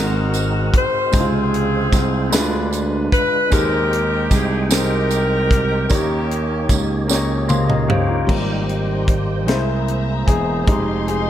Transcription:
0.00 0.70 G#1 medium
0.00 1.09 G#2 medium
0.00 0.69 G#3 medium
0.00 1.11 G#3 medium
0.00 0.69 C4 medium
0.00 1.12 C4 medium
0.00 0.70 D#4 medium
0.00 0.71 D#4 medium
0.00 0.70 F#4 medium
0.00 0.71 F#4 medium
0.00 1.14 F#4 medium
0.00 0.36 A#4 medium
0.00 0.70 A#4 medium
0.00 1.14 A#4 medium
0.34 closed hi-hat soft
0.34 tambourine soft
0.38 0.73 A#4 medium
0.74 1.15 C5 medium
0.74 kick medium
0.74 closed hi-hat medium
1.12 1.89 C#2 medium
1.12 2.28 C3 medium
1.12 1.88 G#3 medium
1.12 2.32 G#3 medium
1.12 1.89 C4 medium
1.12 2.32 C4 medium
1.12 1.20 D#4 medium
1.12 2.32 F4 medium
1.12 2.32 C5 medium
1.12 1.90 C5 medium
1.12 kick loud
1.12 closed hi-hat medium
1.12 tambourine medium
1.16 2.70 C4 medium
1.16 2.70 F4 medium
1.16 2.71 G#4 medium
1.20 1.93 F4 medium
1.54 closed hi-hat soft
1.93 2.29 C2 loud
1.93 kick medium
1.93 snare soft
1.93 closed hi-hat medium
1.93 tambourine medium
2.30 3.08 D2 loud
2.30 3.47 D3 medium
2.30 3.07 G#3 medium
2.30 3.50 G#3 medium
2.30 3.08 D4 medium
2.30 2.39 E4 medium
2.30 2.40 E4 medium
2.30 3.09 B4 medium
2.30 3.52 B4 medium
2.30 closed hi-hat medium
2.30 tambourine loud
2.34 3.53 D4 medium
2.34 snare loud
2.39 3.11 F4 medium
2.39 3.55 F4 medium
2.73 closed hi-hat soft
2.73 tambourine medium
3.12 3.50 B4 medium
3.12 kick medium
3.12 closed hi-hat medium
3.51 4.27 D#2 loud
3.51 4.67 D#3 medium
3.51 4.27 G#3 medium
3.51 5.86 G#3 medium
3.51 4.27 C4 medium
3.51 5.86 D#4 medium
3.51 4.28 D#4 medium
3.51 4.28 G4 medium
3.51 4.68 G4 medium
3.51 4.28 A#4 loud
3.51 5.87 C5 medium
3.51 4.29 C5 medium
3.51 5.87 G5 medium
3.51 kick medium
3.51 closed hi-hat medium
3.51 tambourine medium
3.93 closed hi-hat soft
4.31 5.86 C2 medium
4.31 4.72 G#4 medium
4.31 kick medium
4.31 closed hi-hat medium
4.31 tambourine medium
4.69 5.46 G#3 medium
4.69 5.46 C4 medium
4.69 5.46 D#4 medium
4.69 5.47 G4 medium
4.69 5.47 C5 medium
4.69 snare loud
4.69 closed hi-hat medium
4.69 tambourine loud
4.73 5.87 G4 medium
4.73 5.88 A#4 loud
5.11 closed hi-hat soft
5.11 tambourine medium
5.51 kick medium
5.51 closed hi-hat medium
5.89 6.66 D#2 loud
5.89 7.05 D#3 medium
5.89 6.65 A#3 medium
5.89 8.25 A#3 medium
5.89 6.66 C#4 medium
5.89 6.66 D#4 medium
5.89 8.25 D#4 medium
5.89 8.25 G4 medium
5.89 6.66 G4 medium
5.89 8.25 C#5 medium
5.89 6.67 C#5 medium
5.89 kick loud
5.89 closed hi-hat medium
5.89 tambourine medium
5.93 7.07 A#3 medium
5.93 7.07 C#4 medium
5.93 6.81 G4 medium
6.31 closed hi-hat soft
6.69 8.25 C#2 medium
6.69 kick medium
6.69 closed hi-hat medium
6.69 tambourine medium
7.08 7.85 A#3 medium
7.08 7.85 C#4 medium
7.08 7.85 D#4 medium
7.08 7.50 G4 medium
7.08 7.50 C#5 medium
7.08 snare medium
7.08 tambourine loud
7.47 7.68 C5 medium
7.47 7.85 D#5 medium
7.47 7.68 F5 medium
7.47 7.86 C6 medium
7.47 high tom medium
7.47 tambourine medium
7.68 7.88 A#4 soft
7.68 7.88 D#5 medium
7.68 mid tom medium
7.88 8.08 G4 medium
7.88 8.08 C5 medium
7.88 8.26 F5 medium
7.88 8.26 G5 medium
7.88 mid tom medium
8.08 8.47 F4 soft
8.08 8.46 A#4 medium
8.27 9.48 G#1 medium
8.27 8.81 G3 soft
8.27 9.48 G3 medium
8.27 8.81 A#3 soft
8.27 8.81 C4 medium
8.27 9.45 D#4 medium
8.27 9.48 G4 medium
8.27 9.45 C5 medium
8.27 10.65 C5 medium
8.27 9.47 D#5 medium
8.27 9.46 G5 medium
8.27 kick medium
8.27 crash medium
8.69 closed hi-hat soft
9.08 kick medium
9.08 closed hi-hat medium
9.46 10.24 C2 medium
9.46 10.63 G#3 soft
9.46 10.67 A#3 medium
9.46 10.63 A#3 soft
9.46 9.54 D#4 soft
9.46 10.64 E4 medium
9.46 10.67 G#4 soft
9.46 10.66 C5 medium
9.46 10.30 C5 medium
9.46 10.66 E5 medium
9.46 10.66 A#5 medium
9.46 snare medium
9.46 closed hi-hat medium
9.53 10.70 E4 medium
9.88 closed hi-hat soft
10.27 10.64 E1 medium
10.27 11.06 G#4 medium
10.27 kick medium
10.27 closed hi-hat medium
10.67 11.30 F1 medium
10.67 11.30 G#3 medium
10.67 11.30 G#3 soft
10.67 11.30 D#4 soft
10.67 11.30 D#4 medium
10.67 11.30 F4 medium
10.67 11.30 G4 soft
10.67 11.30 C5 medium
10.67 11.30 D#5 medium
10.67 11.30 F5 medium
10.67 11.30 C6 medium
10.67 kick medium
10.67 closed hi-hat medium
11.07 11.30 G#4 medium
11.07 closed hi-hat soft

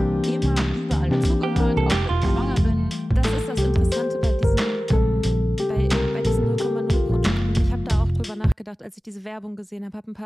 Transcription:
0.00 0.20 C2 loud
0.00 0.88 E3 loud
0.00 0.89 A#3 loud
0.00 0.90 C4 medium
0.00 0.90 D4 loud
0.00 0.91 G4 loud
0.24 closed hi-hat medium
0.42 0.71 C2 medium
0.42 closed hi-hat soft
0.56 snare loud
0.56 clap medium
0.56 closed hi-hat medium
0.91 1.07 D2 medium
0.91 closed hi-hat medium
1.08 1.22 C3 medium
1.08 1.50 E3 medium
1.08 1.50 A#3 medium
1.08 1.51 C4 medium
1.08 1.51 D4 medium
1.08 1.52 G4 medium
1.08 snare soft
1.24 kick loud
1.24 closed hi-hat medium
1.43 1.75 G4 medium
1.56 1.90 E3 medium
1.56 1.90 A#3 medium
1.56 1.91 C4 medium
1.56 1.91 D4 medium
1.56 muted fingered electric bass stroke soft
1.56 kick medium
1.56 closed hi-hat medium
1.60 1.92 A#4 medium
1.77 1.89 C2 medium
1.77 1.91 A4 medium
1.90 2.07 F1 medium
1.90 2.09 G4 medium
1.90 snare loud
1.90 clap medium
1.90 closed hi-hat loud
2.09 2.24 E1 medium
2.09 2.55 F4 medium
2.22 2.52 G1 medium
2.22 2.52 F3 medium
2.22 2.53 A3 medium
2.22 2.53 C4 medium
2.22 2.53 E4 medium
2.22 kick medium
2.22 open hi-hat soft
2.26 2.54 G4 medium
2.56 2.86 F1 medium
2.56 3.54 E3 medium
2.56 3.54 G3 soft
2.56 3.54 A3 medium
2.56 kick medium
2.56 closed hi-hat medium
2.91 closed hi-hat medium
3.11 3.39 A1 medium
3.11 kick medium
3.23 3.55 A4 medium
3.23 snare loud
3.23 clap medium
3.23 closed hi-hat medium
3.57 3.73 C2 medium
3.57 3.92 G4 medium
3.57 closed hi-hat medium
3.76 3.89 F2 loud
3.76 kick medium
3.92 4.45 C5 medium
3.92 closed hi-hat medium
4.23 muted fingered electric bass stroke soft
4.23 kick medium
4.23 closed hi-hat medium
4.43 4.56 G1 medium
4.43 4.93 A#4 medium
4.43 kick medium
4.57 snare loud
4.57 clap medium
4.57 closed hi-hat medium
4.88 5.19 A#1 medium
4.88 5.86 C#3 soft
4.88 5.87 G3 soft
4.88 5.87 C4 medium
4.88 kick loud
4.88 closed hi-hat medium
4.93 5.61 A4 medium
5.23 5.53 A#1 loud
5.23 closed hi-hat medium
5.58 5.93 G4 medium
5.58 closed hi-hat medium
5.76 6.05 C2 medium
5.90 6.21 C#3 soft
5.90 6.21 G3 soft
5.90 6.21 C4 medium
5.90 6.27 A#4 medium
5.90 snare loud
5.90 clap medium
5.90 closed hi-hat medium
6.25 6.40 A#1 medium
6.25 6.60 A4 medium
6.25 closed hi-hat medium
6.43 6.55 A#2 loud
6.58 6.93 G4 medium
6.58 closed hi-hat medium
6.90 7.11 F4 medium
6.90 muted fingered electric bass stroke soft
6.90 kick loud
6.90 closed hi-hat medium
7.10 7.22 A#1 medium
7.10 8.52 F4 medium
7.24 7.81 F#1 medium
7.24 7.70 F3 medium
7.24 7.70 G#3 medium
7.24 7.71 A#3 medium
7.24 snare loud
7.24 clap medium
7.24 closed hi-hat loud
7.55 kick medium
7.55 closed hi-hat medium
7.90 8.19 F1 loud
7.90 kick loud
7.90 closed hi-hat medium
8.24 closed hi-hat medium
8.44 8.52 A1 medium
8.44 kick medium

